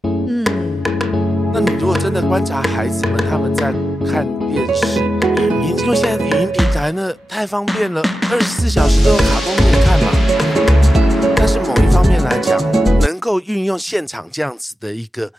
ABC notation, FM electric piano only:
X:1
M:4/4
L:1/16
Q:"Swing 16ths" 1/4=110
K:F#m
V:1 name="FM electric piano"
[F,,A,CEG]2 z [F,,A,CEG]3 [F,,A,CEG]2 [F,,A,CEG]3 [F,,A,CEG] z [F,,A,CEG] z2 | [F,,A,CEG]2 z [F,,A,CEG]3 [F,,A,CEG]2 [F,,A,CEG]3 [F,,A,CEG] z [F,,A,CEG] [G,B,EG]2 | [G,B,EG]2 z [G,B,EG]3 [G,B,EG]2 [G,B,EG]3 [G,B,EG] z [G,B,EG] z2 | z16 |
[A,CEG]3 [A,CEG] z2 [A,CEG]2 z4 z [A,CEG] z2 | [A,CEG]3 [A,CEG] z2 [A,CEG]2 z4 z [A,CEG] [G,B,EG]2 |]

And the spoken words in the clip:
嗯，那你如果真的观察孩子们他们在看电视、影音，因为现在影音平台呢太方便了，二十四小时都有卡通可以看嘛。是但是某一方面来讲，能够运用现场这样子的一个